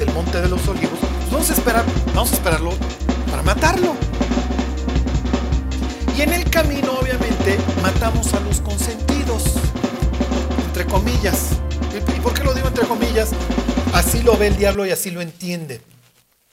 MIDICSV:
0, 0, Header, 1, 3, 480
1, 0, Start_track
1, 0, Tempo, 375000
1, 586, Time_signature, 4, 2, 24, 8
1, 18880, End_track
2, 0, Start_track
2, 0, Title_t, "Sub bass"
2, 0, Program_c, 0, 38
2, 0, Note_on_c, 0, 38, 101
2, 809, Note_off_c, 0, 38, 0
2, 1307, Note_on_c, 0, 36, 92
2, 1785, Note_on_c, 0, 33, 85
2, 1805, Note_off_c, 0, 36, 0
2, 2267, Note_on_c, 0, 41, 102
2, 2286, Note_off_c, 0, 33, 0
2, 2484, Note_off_c, 0, 41, 0
2, 2509, Note_on_c, 0, 36, 101
2, 3690, Note_off_c, 0, 36, 0
2, 3839, Note_on_c, 0, 36, 97
2, 4650, Note_off_c, 0, 36, 0
2, 5147, Note_on_c, 0, 34, 91
2, 5630, Note_on_c, 0, 36, 95
2, 5649, Note_off_c, 0, 34, 0
2, 6330, Note_off_c, 0, 36, 0
2, 6342, Note_on_c, 0, 36, 98
2, 7526, Note_off_c, 0, 36, 0
2, 7680, Note_on_c, 0, 36, 101
2, 8490, Note_off_c, 0, 36, 0
2, 8981, Note_on_c, 0, 34, 93
2, 9446, Note_off_c, 0, 34, 0
2, 9467, Note_on_c, 0, 41, 88
2, 10169, Note_off_c, 0, 41, 0
2, 10185, Note_on_c, 0, 38, 100
2, 11368, Note_off_c, 0, 38, 0
2, 11520, Note_on_c, 0, 38, 100
2, 12330, Note_off_c, 0, 38, 0
2, 12827, Note_on_c, 0, 36, 90
2, 13309, Note_on_c, 0, 38, 95
2, 13328, Note_off_c, 0, 36, 0
2, 14010, Note_off_c, 0, 38, 0
2, 14028, Note_on_c, 0, 38, 100
2, 15209, Note_off_c, 0, 38, 0
2, 15358, Note_on_c, 0, 38, 98
2, 16169, Note_off_c, 0, 38, 0
2, 16666, Note_on_c, 0, 36, 92
2, 17146, Note_on_c, 0, 33, 89
2, 17165, Note_off_c, 0, 36, 0
2, 17625, Note_on_c, 0, 41, 103
2, 17645, Note_off_c, 0, 33, 0
2, 17844, Note_off_c, 0, 41, 0
2, 17864, Note_on_c, 0, 36, 98
2, 18880, Note_off_c, 0, 36, 0
2, 18880, End_track
3, 0, Start_track
3, 0, Title_t, "Drums"
3, 102, Note_on_c, 9, 42, 90
3, 103, Note_on_c, 9, 38, 114
3, 230, Note_off_c, 9, 42, 0
3, 231, Note_off_c, 9, 38, 0
3, 234, Note_on_c, 9, 38, 37
3, 333, Note_on_c, 9, 42, 68
3, 341, Note_off_c, 9, 38, 0
3, 341, Note_on_c, 9, 38, 53
3, 461, Note_off_c, 9, 42, 0
3, 469, Note_off_c, 9, 38, 0
3, 576, Note_on_c, 9, 36, 112
3, 586, Note_on_c, 9, 42, 89
3, 704, Note_off_c, 9, 36, 0
3, 714, Note_off_c, 9, 42, 0
3, 714, Note_on_c, 9, 38, 57
3, 818, Note_on_c, 9, 42, 77
3, 828, Note_on_c, 9, 36, 95
3, 842, Note_off_c, 9, 38, 0
3, 946, Note_off_c, 9, 42, 0
3, 956, Note_off_c, 9, 36, 0
3, 956, Note_on_c, 9, 38, 48
3, 1068, Note_off_c, 9, 38, 0
3, 1068, Note_on_c, 9, 38, 121
3, 1070, Note_on_c, 9, 42, 86
3, 1196, Note_off_c, 9, 38, 0
3, 1198, Note_off_c, 9, 42, 0
3, 1200, Note_on_c, 9, 38, 49
3, 1301, Note_on_c, 9, 42, 70
3, 1312, Note_off_c, 9, 38, 0
3, 1312, Note_on_c, 9, 38, 110
3, 1429, Note_off_c, 9, 42, 0
3, 1434, Note_off_c, 9, 38, 0
3, 1434, Note_on_c, 9, 38, 43
3, 1546, Note_on_c, 9, 42, 82
3, 1562, Note_off_c, 9, 38, 0
3, 1674, Note_off_c, 9, 42, 0
3, 1678, Note_on_c, 9, 38, 42
3, 1782, Note_off_c, 9, 38, 0
3, 1782, Note_on_c, 9, 38, 37
3, 1789, Note_on_c, 9, 42, 66
3, 1910, Note_off_c, 9, 38, 0
3, 1917, Note_off_c, 9, 42, 0
3, 1926, Note_on_c, 9, 38, 49
3, 2015, Note_on_c, 9, 42, 81
3, 2018, Note_off_c, 9, 38, 0
3, 2018, Note_on_c, 9, 38, 94
3, 2143, Note_off_c, 9, 42, 0
3, 2146, Note_off_c, 9, 38, 0
3, 2146, Note_on_c, 9, 38, 116
3, 2153, Note_on_c, 9, 42, 86
3, 2262, Note_off_c, 9, 38, 0
3, 2262, Note_on_c, 9, 38, 106
3, 2267, Note_off_c, 9, 42, 0
3, 2267, Note_on_c, 9, 42, 82
3, 2390, Note_off_c, 9, 38, 0
3, 2395, Note_off_c, 9, 42, 0
3, 2399, Note_on_c, 9, 38, 109
3, 2400, Note_on_c, 9, 42, 71
3, 2509, Note_on_c, 9, 36, 109
3, 2511, Note_off_c, 9, 42, 0
3, 2511, Note_on_c, 9, 42, 99
3, 2527, Note_off_c, 9, 38, 0
3, 2637, Note_off_c, 9, 36, 0
3, 2639, Note_off_c, 9, 42, 0
3, 2643, Note_on_c, 9, 38, 62
3, 2743, Note_on_c, 9, 36, 103
3, 2743, Note_on_c, 9, 42, 75
3, 2771, Note_off_c, 9, 38, 0
3, 2871, Note_off_c, 9, 36, 0
3, 2871, Note_off_c, 9, 42, 0
3, 2876, Note_on_c, 9, 38, 43
3, 2974, Note_on_c, 9, 42, 92
3, 2983, Note_off_c, 9, 38, 0
3, 2983, Note_on_c, 9, 38, 127
3, 3100, Note_off_c, 9, 38, 0
3, 3100, Note_on_c, 9, 38, 47
3, 3102, Note_off_c, 9, 42, 0
3, 3217, Note_on_c, 9, 42, 68
3, 3225, Note_on_c, 9, 36, 102
3, 3228, Note_off_c, 9, 38, 0
3, 3345, Note_off_c, 9, 42, 0
3, 3353, Note_off_c, 9, 36, 0
3, 3462, Note_on_c, 9, 42, 86
3, 3590, Note_off_c, 9, 42, 0
3, 3594, Note_on_c, 9, 38, 42
3, 3706, Note_on_c, 9, 42, 76
3, 3722, Note_off_c, 9, 38, 0
3, 3834, Note_off_c, 9, 42, 0
3, 3840, Note_on_c, 9, 42, 43
3, 3953, Note_on_c, 9, 38, 117
3, 3956, Note_off_c, 9, 42, 0
3, 3956, Note_on_c, 9, 42, 88
3, 4081, Note_off_c, 9, 38, 0
3, 4083, Note_on_c, 9, 38, 40
3, 4084, Note_off_c, 9, 42, 0
3, 4181, Note_off_c, 9, 38, 0
3, 4181, Note_on_c, 9, 38, 50
3, 4196, Note_on_c, 9, 42, 71
3, 4309, Note_off_c, 9, 38, 0
3, 4324, Note_off_c, 9, 42, 0
3, 4426, Note_on_c, 9, 36, 112
3, 4431, Note_on_c, 9, 42, 92
3, 4554, Note_off_c, 9, 36, 0
3, 4557, Note_on_c, 9, 38, 53
3, 4559, Note_off_c, 9, 42, 0
3, 4664, Note_on_c, 9, 42, 68
3, 4675, Note_on_c, 9, 36, 105
3, 4685, Note_off_c, 9, 38, 0
3, 4792, Note_off_c, 9, 42, 0
3, 4803, Note_off_c, 9, 36, 0
3, 4804, Note_on_c, 9, 38, 43
3, 4905, Note_off_c, 9, 38, 0
3, 4905, Note_on_c, 9, 38, 120
3, 4907, Note_on_c, 9, 42, 91
3, 5033, Note_off_c, 9, 38, 0
3, 5035, Note_off_c, 9, 42, 0
3, 5039, Note_on_c, 9, 38, 46
3, 5138, Note_on_c, 9, 42, 76
3, 5146, Note_on_c, 9, 36, 97
3, 5167, Note_off_c, 9, 38, 0
3, 5266, Note_off_c, 9, 42, 0
3, 5274, Note_off_c, 9, 36, 0
3, 5276, Note_on_c, 9, 38, 46
3, 5383, Note_off_c, 9, 38, 0
3, 5383, Note_on_c, 9, 38, 105
3, 5394, Note_on_c, 9, 42, 81
3, 5511, Note_off_c, 9, 38, 0
3, 5513, Note_on_c, 9, 38, 88
3, 5518, Note_off_c, 9, 42, 0
3, 5518, Note_on_c, 9, 42, 76
3, 5573, Note_off_c, 9, 42, 0
3, 5573, Note_on_c, 9, 42, 63
3, 5586, Note_off_c, 9, 38, 0
3, 5586, Note_on_c, 9, 38, 92
3, 5627, Note_off_c, 9, 38, 0
3, 5627, Note_on_c, 9, 38, 37
3, 5628, Note_off_c, 9, 42, 0
3, 5628, Note_on_c, 9, 42, 72
3, 5755, Note_off_c, 9, 38, 0
3, 5756, Note_off_c, 9, 42, 0
3, 5759, Note_on_c, 9, 38, 56
3, 5866, Note_on_c, 9, 42, 86
3, 5870, Note_off_c, 9, 38, 0
3, 5870, Note_on_c, 9, 38, 115
3, 5994, Note_off_c, 9, 42, 0
3, 5998, Note_off_c, 9, 38, 0
3, 6003, Note_on_c, 9, 42, 41
3, 6106, Note_off_c, 9, 42, 0
3, 6106, Note_on_c, 9, 42, 67
3, 6234, Note_off_c, 9, 42, 0
3, 6239, Note_on_c, 9, 38, 43
3, 6343, Note_on_c, 9, 36, 121
3, 6343, Note_on_c, 9, 42, 89
3, 6367, Note_off_c, 9, 38, 0
3, 6471, Note_off_c, 9, 36, 0
3, 6471, Note_off_c, 9, 42, 0
3, 6479, Note_on_c, 9, 38, 54
3, 6584, Note_on_c, 9, 42, 69
3, 6586, Note_on_c, 9, 36, 96
3, 6607, Note_off_c, 9, 38, 0
3, 6712, Note_off_c, 9, 42, 0
3, 6714, Note_off_c, 9, 36, 0
3, 6715, Note_on_c, 9, 38, 46
3, 6827, Note_off_c, 9, 38, 0
3, 6827, Note_on_c, 9, 38, 125
3, 6828, Note_on_c, 9, 42, 92
3, 6953, Note_off_c, 9, 38, 0
3, 6953, Note_on_c, 9, 38, 45
3, 6956, Note_off_c, 9, 42, 0
3, 7067, Note_on_c, 9, 36, 90
3, 7070, Note_on_c, 9, 42, 70
3, 7081, Note_off_c, 9, 38, 0
3, 7195, Note_off_c, 9, 36, 0
3, 7198, Note_off_c, 9, 42, 0
3, 7313, Note_on_c, 9, 42, 96
3, 7441, Note_off_c, 9, 42, 0
3, 7442, Note_on_c, 9, 38, 39
3, 7546, Note_on_c, 9, 42, 75
3, 7570, Note_off_c, 9, 38, 0
3, 7674, Note_off_c, 9, 42, 0
3, 7681, Note_on_c, 9, 42, 43
3, 7782, Note_on_c, 9, 38, 121
3, 7787, Note_off_c, 9, 42, 0
3, 7787, Note_on_c, 9, 42, 83
3, 7910, Note_off_c, 9, 38, 0
3, 7915, Note_off_c, 9, 42, 0
3, 7916, Note_on_c, 9, 38, 40
3, 8027, Note_off_c, 9, 38, 0
3, 8027, Note_on_c, 9, 38, 101
3, 8028, Note_on_c, 9, 42, 81
3, 8155, Note_off_c, 9, 38, 0
3, 8156, Note_off_c, 9, 42, 0
3, 8272, Note_on_c, 9, 36, 117
3, 8272, Note_on_c, 9, 42, 82
3, 8400, Note_off_c, 9, 36, 0
3, 8400, Note_off_c, 9, 42, 0
3, 8402, Note_on_c, 9, 38, 63
3, 8497, Note_on_c, 9, 42, 69
3, 8505, Note_on_c, 9, 36, 92
3, 8530, Note_off_c, 9, 38, 0
3, 8625, Note_off_c, 9, 42, 0
3, 8631, Note_on_c, 9, 38, 45
3, 8633, Note_off_c, 9, 36, 0
3, 8742, Note_off_c, 9, 38, 0
3, 8742, Note_on_c, 9, 38, 125
3, 8743, Note_on_c, 9, 42, 87
3, 8870, Note_off_c, 9, 38, 0
3, 8871, Note_off_c, 9, 42, 0
3, 8877, Note_on_c, 9, 38, 44
3, 8981, Note_on_c, 9, 36, 99
3, 8983, Note_on_c, 9, 42, 65
3, 9005, Note_off_c, 9, 38, 0
3, 9109, Note_off_c, 9, 36, 0
3, 9111, Note_off_c, 9, 42, 0
3, 9116, Note_on_c, 9, 38, 45
3, 9222, Note_off_c, 9, 38, 0
3, 9222, Note_on_c, 9, 38, 111
3, 9233, Note_on_c, 9, 42, 72
3, 9346, Note_off_c, 9, 38, 0
3, 9346, Note_on_c, 9, 38, 101
3, 9356, Note_off_c, 9, 42, 0
3, 9356, Note_on_c, 9, 42, 89
3, 9466, Note_off_c, 9, 42, 0
3, 9466, Note_on_c, 9, 42, 87
3, 9469, Note_off_c, 9, 38, 0
3, 9469, Note_on_c, 9, 38, 109
3, 9590, Note_off_c, 9, 38, 0
3, 9590, Note_on_c, 9, 38, 100
3, 9594, Note_off_c, 9, 42, 0
3, 9599, Note_on_c, 9, 42, 80
3, 9705, Note_off_c, 9, 38, 0
3, 9705, Note_on_c, 9, 38, 104
3, 9710, Note_off_c, 9, 42, 0
3, 9710, Note_on_c, 9, 42, 77
3, 9832, Note_off_c, 9, 38, 0
3, 9832, Note_on_c, 9, 38, 108
3, 9834, Note_off_c, 9, 42, 0
3, 9834, Note_on_c, 9, 42, 84
3, 9943, Note_off_c, 9, 38, 0
3, 9943, Note_on_c, 9, 38, 106
3, 9950, Note_off_c, 9, 42, 0
3, 9950, Note_on_c, 9, 42, 75
3, 10071, Note_off_c, 9, 38, 0
3, 10071, Note_on_c, 9, 38, 104
3, 10078, Note_off_c, 9, 42, 0
3, 10079, Note_on_c, 9, 42, 85
3, 10183, Note_off_c, 9, 42, 0
3, 10183, Note_on_c, 9, 42, 94
3, 10185, Note_on_c, 9, 36, 123
3, 10199, Note_off_c, 9, 38, 0
3, 10311, Note_off_c, 9, 42, 0
3, 10311, Note_on_c, 9, 38, 61
3, 10313, Note_off_c, 9, 36, 0
3, 10426, Note_on_c, 9, 36, 99
3, 10434, Note_on_c, 9, 42, 71
3, 10439, Note_off_c, 9, 38, 0
3, 10554, Note_off_c, 9, 36, 0
3, 10562, Note_off_c, 9, 42, 0
3, 10562, Note_on_c, 9, 38, 48
3, 10665, Note_on_c, 9, 42, 88
3, 10671, Note_off_c, 9, 38, 0
3, 10671, Note_on_c, 9, 38, 124
3, 10793, Note_off_c, 9, 42, 0
3, 10794, Note_off_c, 9, 38, 0
3, 10794, Note_on_c, 9, 38, 45
3, 10898, Note_on_c, 9, 36, 99
3, 10903, Note_on_c, 9, 42, 65
3, 10922, Note_off_c, 9, 38, 0
3, 11026, Note_off_c, 9, 36, 0
3, 11031, Note_off_c, 9, 42, 0
3, 11134, Note_on_c, 9, 42, 93
3, 11262, Note_off_c, 9, 42, 0
3, 11267, Note_on_c, 9, 38, 41
3, 11388, Note_on_c, 9, 42, 67
3, 11395, Note_off_c, 9, 38, 0
3, 11505, Note_off_c, 9, 42, 0
3, 11505, Note_on_c, 9, 42, 42
3, 11621, Note_off_c, 9, 42, 0
3, 11621, Note_on_c, 9, 42, 84
3, 11637, Note_on_c, 9, 38, 121
3, 11749, Note_off_c, 9, 42, 0
3, 11755, Note_off_c, 9, 38, 0
3, 11755, Note_on_c, 9, 38, 41
3, 11855, Note_on_c, 9, 42, 67
3, 11862, Note_off_c, 9, 38, 0
3, 11862, Note_on_c, 9, 38, 47
3, 11983, Note_off_c, 9, 42, 0
3, 11990, Note_off_c, 9, 38, 0
3, 12102, Note_on_c, 9, 42, 91
3, 12107, Note_on_c, 9, 36, 109
3, 12230, Note_off_c, 9, 42, 0
3, 12230, Note_on_c, 9, 38, 60
3, 12235, Note_off_c, 9, 36, 0
3, 12338, Note_on_c, 9, 36, 100
3, 12348, Note_on_c, 9, 42, 74
3, 12358, Note_off_c, 9, 38, 0
3, 12466, Note_off_c, 9, 36, 0
3, 12476, Note_off_c, 9, 42, 0
3, 12478, Note_on_c, 9, 38, 44
3, 12587, Note_on_c, 9, 42, 95
3, 12590, Note_off_c, 9, 38, 0
3, 12590, Note_on_c, 9, 38, 119
3, 12715, Note_off_c, 9, 38, 0
3, 12715, Note_off_c, 9, 42, 0
3, 12715, Note_on_c, 9, 38, 48
3, 12823, Note_on_c, 9, 42, 70
3, 12826, Note_on_c, 9, 36, 99
3, 12843, Note_off_c, 9, 38, 0
3, 12951, Note_off_c, 9, 42, 0
3, 12954, Note_off_c, 9, 36, 0
3, 12956, Note_on_c, 9, 38, 42
3, 13060, Note_off_c, 9, 38, 0
3, 13060, Note_on_c, 9, 38, 104
3, 13068, Note_on_c, 9, 42, 80
3, 13188, Note_off_c, 9, 38, 0
3, 13196, Note_off_c, 9, 42, 0
3, 13199, Note_on_c, 9, 38, 91
3, 13201, Note_on_c, 9, 42, 64
3, 13250, Note_off_c, 9, 38, 0
3, 13250, Note_on_c, 9, 38, 86
3, 13259, Note_off_c, 9, 42, 0
3, 13259, Note_on_c, 9, 42, 67
3, 13306, Note_off_c, 9, 42, 0
3, 13306, Note_on_c, 9, 42, 65
3, 13308, Note_off_c, 9, 38, 0
3, 13308, Note_on_c, 9, 38, 39
3, 13434, Note_off_c, 9, 42, 0
3, 13436, Note_off_c, 9, 38, 0
3, 13437, Note_on_c, 9, 38, 49
3, 13546, Note_off_c, 9, 38, 0
3, 13546, Note_on_c, 9, 38, 127
3, 13550, Note_on_c, 9, 42, 88
3, 13674, Note_off_c, 9, 38, 0
3, 13678, Note_off_c, 9, 42, 0
3, 13678, Note_on_c, 9, 42, 42
3, 13793, Note_off_c, 9, 42, 0
3, 13793, Note_on_c, 9, 42, 71
3, 13918, Note_on_c, 9, 38, 39
3, 13921, Note_off_c, 9, 42, 0
3, 14027, Note_on_c, 9, 42, 97
3, 14028, Note_on_c, 9, 36, 115
3, 14046, Note_off_c, 9, 38, 0
3, 14155, Note_off_c, 9, 42, 0
3, 14156, Note_off_c, 9, 36, 0
3, 14157, Note_on_c, 9, 38, 61
3, 14261, Note_on_c, 9, 42, 73
3, 14271, Note_on_c, 9, 36, 105
3, 14285, Note_off_c, 9, 38, 0
3, 14389, Note_off_c, 9, 42, 0
3, 14397, Note_on_c, 9, 38, 45
3, 14399, Note_off_c, 9, 36, 0
3, 14504, Note_off_c, 9, 38, 0
3, 14504, Note_on_c, 9, 38, 125
3, 14505, Note_on_c, 9, 42, 90
3, 14632, Note_off_c, 9, 38, 0
3, 14633, Note_off_c, 9, 42, 0
3, 14637, Note_on_c, 9, 38, 45
3, 14741, Note_on_c, 9, 36, 94
3, 14747, Note_on_c, 9, 42, 71
3, 14765, Note_off_c, 9, 38, 0
3, 14869, Note_off_c, 9, 36, 0
3, 14875, Note_off_c, 9, 42, 0
3, 14985, Note_on_c, 9, 42, 85
3, 15113, Note_off_c, 9, 42, 0
3, 15118, Note_on_c, 9, 38, 42
3, 15234, Note_on_c, 9, 42, 72
3, 15246, Note_off_c, 9, 38, 0
3, 15355, Note_off_c, 9, 42, 0
3, 15355, Note_on_c, 9, 42, 41
3, 15464, Note_off_c, 9, 42, 0
3, 15464, Note_on_c, 9, 42, 88
3, 15467, Note_on_c, 9, 38, 120
3, 15592, Note_off_c, 9, 42, 0
3, 15595, Note_off_c, 9, 38, 0
3, 15595, Note_on_c, 9, 38, 35
3, 15703, Note_off_c, 9, 38, 0
3, 15703, Note_on_c, 9, 38, 48
3, 15709, Note_on_c, 9, 42, 68
3, 15831, Note_off_c, 9, 38, 0
3, 15837, Note_off_c, 9, 42, 0
3, 15938, Note_on_c, 9, 36, 114
3, 15946, Note_on_c, 9, 42, 97
3, 16066, Note_off_c, 9, 36, 0
3, 16066, Note_on_c, 9, 38, 51
3, 16074, Note_off_c, 9, 42, 0
3, 16184, Note_on_c, 9, 36, 98
3, 16184, Note_on_c, 9, 42, 76
3, 16194, Note_off_c, 9, 38, 0
3, 16308, Note_on_c, 9, 38, 43
3, 16312, Note_off_c, 9, 36, 0
3, 16312, Note_off_c, 9, 42, 0
3, 16415, Note_off_c, 9, 38, 0
3, 16415, Note_on_c, 9, 38, 126
3, 16424, Note_on_c, 9, 42, 84
3, 16543, Note_off_c, 9, 38, 0
3, 16552, Note_off_c, 9, 42, 0
3, 16555, Note_on_c, 9, 38, 48
3, 16658, Note_on_c, 9, 42, 87
3, 16665, Note_off_c, 9, 38, 0
3, 16665, Note_on_c, 9, 38, 112
3, 16786, Note_off_c, 9, 42, 0
3, 16793, Note_off_c, 9, 38, 0
3, 16794, Note_on_c, 9, 38, 40
3, 16895, Note_on_c, 9, 42, 92
3, 16922, Note_off_c, 9, 38, 0
3, 17023, Note_off_c, 9, 42, 0
3, 17043, Note_on_c, 9, 38, 40
3, 17148, Note_off_c, 9, 38, 0
3, 17148, Note_on_c, 9, 38, 36
3, 17153, Note_on_c, 9, 42, 68
3, 17275, Note_off_c, 9, 38, 0
3, 17275, Note_on_c, 9, 38, 59
3, 17281, Note_off_c, 9, 42, 0
3, 17378, Note_off_c, 9, 38, 0
3, 17378, Note_on_c, 9, 38, 103
3, 17379, Note_on_c, 9, 42, 75
3, 17506, Note_off_c, 9, 38, 0
3, 17507, Note_off_c, 9, 42, 0
3, 17512, Note_on_c, 9, 42, 87
3, 17514, Note_on_c, 9, 38, 102
3, 17620, Note_off_c, 9, 42, 0
3, 17620, Note_on_c, 9, 42, 80
3, 17627, Note_off_c, 9, 38, 0
3, 17627, Note_on_c, 9, 38, 108
3, 17748, Note_off_c, 9, 42, 0
3, 17751, Note_off_c, 9, 38, 0
3, 17751, Note_on_c, 9, 38, 106
3, 17754, Note_on_c, 9, 42, 84
3, 17863, Note_on_c, 9, 36, 111
3, 17870, Note_off_c, 9, 42, 0
3, 17870, Note_on_c, 9, 42, 93
3, 17879, Note_off_c, 9, 38, 0
3, 17991, Note_off_c, 9, 36, 0
3, 17998, Note_off_c, 9, 42, 0
3, 17998, Note_on_c, 9, 38, 63
3, 18094, Note_on_c, 9, 36, 98
3, 18117, Note_on_c, 9, 42, 76
3, 18126, Note_off_c, 9, 38, 0
3, 18222, Note_off_c, 9, 36, 0
3, 18235, Note_on_c, 9, 38, 44
3, 18245, Note_off_c, 9, 42, 0
3, 18345, Note_off_c, 9, 38, 0
3, 18345, Note_on_c, 9, 38, 122
3, 18347, Note_on_c, 9, 42, 93
3, 18471, Note_off_c, 9, 38, 0
3, 18471, Note_on_c, 9, 38, 44
3, 18475, Note_off_c, 9, 42, 0
3, 18574, Note_on_c, 9, 36, 88
3, 18575, Note_on_c, 9, 42, 68
3, 18599, Note_off_c, 9, 38, 0
3, 18702, Note_off_c, 9, 36, 0
3, 18703, Note_off_c, 9, 42, 0
3, 18823, Note_on_c, 9, 42, 85
3, 18880, Note_off_c, 9, 42, 0
3, 18880, End_track
0, 0, End_of_file